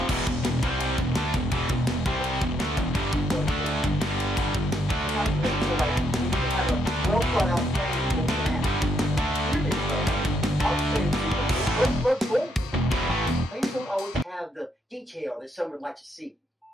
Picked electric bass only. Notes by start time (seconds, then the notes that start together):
0.09 E1
0.26 E1
0.43 E1
0.62 C2
0.98 E1
1.16 D2
1.34 E1
1.51 E1
1.69 E1
1.87 E1
2.06 C2
2.41 E1
2.59 D2
2.77 E1
2.95 G1
3.13 G1
3.30 G1
3.48 D2
3.84 G1
4.00 G1
4.37 G1
4.54 G1
4.72 G1
4.90 D2
5.26 G1
5.44 G1
5.79 E1
5.97 E1
6.14 E1
6.33 C2
6.69 E1
6.86 D2
7.04 E1
7.22 E1
7.39 E1
7.58 E1
7.75 C2
8.10 E1
8.27 D2
8.46 E1
8.64 G1
8.82 G1
8.99 G1
9.17 D2
9.53 G1
9.70 G1
10.07 G1
10.24 G1
10.42 G1
10.60 D2
10.95 G1
11.13 G1
11.49 E1
11.67 A1
11.85 E1
12.73 E1
12.92 E1
13.09 A1
13.26 E1
14.15 E1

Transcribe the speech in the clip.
even when we might fail. First, love boldly. Sometimes we may feel like we need to have a well thought out plan before we can act. Peter didn't plan. Bob's plan was incomplete. Both loved boldly. Plans don't always have the detail that some would like to see.